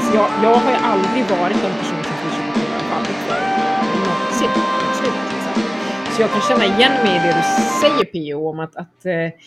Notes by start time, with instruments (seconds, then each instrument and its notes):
0.04 picked electric bass D2, overdriven electric guitar D3 F#3 A3 D4 F#4, harmonica D5, open hi-hat
0.15 harmonica C5
0.29 picked electric bass D2, overdriven electric guitar D3 F#3 A3 D4 F#4, harmonica A4, open hi-hat
0.54 picked electric bass D2, overdriven electric guitar D3 F#3 A3 D4 F#4, snare, open hi-hat
0.79 picked electric bass D2, overdriven electric guitar D3 F#3 A3 D4 F#4, kick, open hi-hat
1.04 picked electric bass D2, overdriven electric guitar D3 F#3 A3 D4 F#4, kick, open hi-hat
1.28 picked electric bass D2, overdriven electric guitar D3 F#3 A3 D4 F#4, kick, open hi-hat
1.53 picked electric bass D2, overdriven electric guitar D3 F#3 A3 D4 F#4, snare, open hi-hat
1.78 picked electric bass D2, overdriven electric guitar D3 F#3 A3 D4 F#4, open hi-hat
2.04 picked electric bass G1, overdriven electric guitar G2 D3 G3 A#3 D4 G4, kick, open hi-hat
2.29 picked electric bass G1, overdriven electric guitar G2 D3 G3 A#3 D4 G4, open hi-hat
2.54 picked electric bass G1, overdriven electric guitar G2 D3 G3 A#3 D4 G4, snare, open hi-hat
2.79 picked electric bass G1, overdriven electric guitar G2 D3 G3 A#3 D4 G4, kick, open hi-hat
3.04 picked electric bass G1, overdriven electric guitar G2 D3 G3 A#3 D4 G4, kick, open hi-hat
3.29 picked electric bass G1, overdriven electric guitar G2 D3 G3 A#3 D4 G4, harmonica G5, kick, open hi-hat
3.55 picked electric bass G1, overdriven electric guitar G2 D3 G3 A#3 D4 G4, snare
3.80 picked electric bass G1, overdriven electric guitar G2 D3 G3 A#3 D4 G4, harmonica C5, snare
3.93 snare
4.05 picked electric bass C2, overdriven electric guitar C3 G3 C4 D#4 G4, harmonica C5, kick, open hi-hat
4.19 harmonica C5
4.30 picked electric bass C2, overdriven electric guitar C3 G3 C4 D#4 G4, harmonica C5, open hi-hat
4.43 snare
4.54 picked electric bass C2, overdriven electric guitar C3 G3 C4 D#4 G4, snare, open hi-hat
4.80 picked electric bass C2, overdriven electric guitar C3 G3 C4 D#4 G4, kick, open hi-hat
5.05 picked electric bass C2, overdriven electric guitar C3 G3 C4 D#4 G4, kick, open hi-hat
5.30 picked electric bass C2, overdriven electric guitar C3 G3 C4 D#4 G4, kick, open hi-hat
5.55 picked electric bass C2, overdriven electric guitar C3 G3 C4 D#4 G4, snare, open hi-hat
5.80 picked electric bass C2, overdriven electric guitar C3 G3 C4 D#4 G4, open hi-hat
6.06 picked electric bass G1, overdriven electric guitar G2 D3 G3 A#3 D4 G4, kick, open hi-hat
6.30 picked electric bass G1, overdriven electric guitar G2 D3 G3 A#3 D4 G4, harmonica C5, open hi-hat
6.45 harmonica D5
6.55 picked electric bass G1, overdriven electric guitar G2 D3 G3 A#3 D4 G4, harmonica F5, snare, open hi-hat
6.71 harmonica G5
6.81 picked electric bass G1, overdriven electric guitar G2 D3 G3 A#3 D4 G4, kick, open hi-hat
7.06 picked electric bass G1, overdriven electric guitar G2 D3 G3 A#3 D4 G4, kick, open hi-hat
7.32 picked electric bass G1, overdriven electric guitar G2 D3 G3 A#3 D4 G4, kick, open hi-hat
7.57 picked electric bass G1, overdriven electric guitar G2 D3 G3 A#3 D4 G4, snare, open hi-hat
7.71 harmonica C6
7.82 picked electric bass D2, overdriven electric guitar D3 A3 D4 F#4, harmonica D5, kick, open hi-hat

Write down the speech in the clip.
Så jag, jag har ju aldrig varit den person som frikyrkokillar har fallit för någonsin. Punkt slut. Liksom. Så jag kan känna igen mig i det du säger Pio om att, att eh,